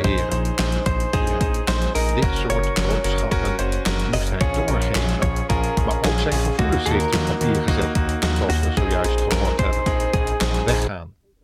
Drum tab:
HH |xxxxxxxxxxxxxxox|xxxxxxxxxxxxxxox|xxxxxxxxxxxxxxox|xxxxxxxxxxxxxxox|
CP |----x-------x---|----x-------x---|----x-------x---|----x-------x---|
SD |----o-------o---|----o-------o---|----o-------o---|----o-------o---|
BD |o-----o-o-o-----|o-------o-------|o-----o-o-o-----|o-------o-o-----|

HH |xxxxxxxxxxxxxxox|
CP |----x-------x---|
SD |----o-------o---|
BD |o-----o-o-o-----|